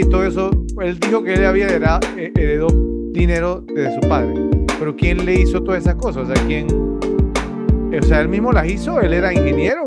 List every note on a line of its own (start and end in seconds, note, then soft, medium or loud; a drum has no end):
0.02 0.47 A#1 loud
0.02 0.64 A#3 medium
0.02 0.64 D4 medium
0.02 0.64 F4 medium
0.02 0.64 A#4 loud
0.02 kick loud
0.02 closed hi-hat medium
0.52 0.97 A1 medium
0.52 kick medium
0.69 closed hi-hat medium
1.02 1.24 A#3 medium
1.02 1.24 D4 medium
1.02 1.24 F4 medium
1.02 1.24 A#4 medium
1.02 snare loud
1.02 clap medium
1.35 1.80 G1 loud
1.35 1.66 A#3 loud
1.35 1.66 D4 medium
1.35 1.66 G4 medium
1.35 1.67 A4 loud
1.35 closed hi-hat medium
1.69 1.91 A#3 medium
1.69 1.91 D4 medium
1.69 1.91 G4 medium
1.69 1.91 A4 medium
1.69 snare medium
1.86 2.00 F1 medium
1.86 kick medium
2.02 snare loud
2.02 clap loud
2.02 closed hi-hat medium
2.35 2.65 F1 loud
2.35 2.66 A#3 medium
2.35 2.66 D4 medium
2.35 2.66 G4 medium
2.35 2.67 A4 medium
2.35 kick medium
2.69 3.13 A#1 loud
2.69 3.30 A#3 medium
2.69 3.30 D4 medium
2.69 3.30 F4 medium
2.69 3.30 A#4 loud
2.69 kick loud
2.69 closed hi-hat medium
3.19 3.63 A#1 medium
3.19 kick medium
3.36 closed hi-hat medium
3.69 3.91 A#3 medium
3.69 3.91 D4 medium
3.69 3.91 F4 medium
3.69 3.91 A#4 medium
3.86 4.02 F5 medium
4.02 4.47 D#2 loud
4.02 4.33 A#3 medium
4.02 4.33 D4 medium
4.02 4.33 D#4 medium
4.02 4.33 G4 loud
4.02 4.18 D5 medium
4.02 closed hi-hat medium
4.19 5.15 A#4 medium
4.35 4.57 A#3 medium
4.35 4.57 D4 medium
4.35 4.58 D#4 medium
4.35 4.58 G4 medium
4.52 4.67 D2 medium
4.52 kick medium
4.69 cross-stick loud
4.69 snare loud
4.69 clap loud
4.69 closed hi-hat medium
5.02 5.32 F1 medium
5.02 5.33 A#3 medium
5.02 5.33 D4 medium
5.02 5.33 D#4 medium
5.02 5.33 G4 medium
5.02 kick medium
5.19 snare medium
5.36 5.80 A#1 loud
5.36 6.68 F3 medium
5.36 5.97 A#3 medium
5.36 9.69 A#3 medium
5.36 5.97 D4 medium
5.36 6.68 D4 medium
5.36 5.97 F4 medium
5.36 5.97 A#4 loud
5.36 kick loud
5.36 closed hi-hat medium
5.86 6.30 A1 medium
5.86 kick medium
6.02 closed hi-hat medium
6.35 6.65 A#1 medium
6.35 6.57 A#3 medium
6.35 6.58 D4 medium
6.35 6.58 F4 medium
6.35 6.58 A#4 medium
6.35 snare loud
6.35 clap loud
6.69 7.13 G1 loud
6.69 8.01 D3 medium
6.69 8.01 G3 medium
6.69 7.00 A#3 medium
6.69 7.00 D4 medium
6.69 7.00 G4 medium
6.69 8.01 G4 medium
6.69 7.00 A4 loud
6.69 8.01 A4 medium
6.69 closed hi-hat medium
7.02 7.24 A#3 medium
7.02 7.24 D4 medium
7.02 7.24 G4 medium
7.02 7.24 A4 medium
7.02 snare medium
7.19 7.49 A1 medium
7.19 kick medium
7.36 snare loud
7.36 clap medium
7.36 closed hi-hat medium
7.69 7.84 A1 medium
7.69 8.00 A#3 medium
7.69 8.00 D4 medium
7.69 8.00 G4 medium
7.69 8.00 A4 medium
7.69 kick medium
8.02 8.47 A#1 loud
8.02 9.35 F3 medium
8.02 8.64 A#3 medium
8.02 8.64 D4 medium
8.02 8.64 F4 medium
8.02 8.64 A#4 loud
8.02 9.69 D5 medium
8.02 kick loud
8.02 closed hi-hat medium
8.52 8.97 A1 medium
8.52 kick medium
8.69 closed hi-hat medium
9.02 9.32 A#1 medium
9.02 9.24 A#3 medium
9.02 9.24 D4 medium
9.02 9.24 F4 medium
9.02 9.24 A#4 medium
9.19 9.35 F5 medium
9.36 9.69 D#2 loud
9.36 9.69 D#3 medium
9.36 9.69 G3 medium
9.36 9.66 A#3 medium
9.36 9.66 D4 medium
9.36 9.67 D#4 medium
9.36 9.69 G4 medium
9.36 9.67 G4 loud
9.36 9.52 D5 medium
9.36 closed hi-hat medium
9.52 9.69 A#4 medium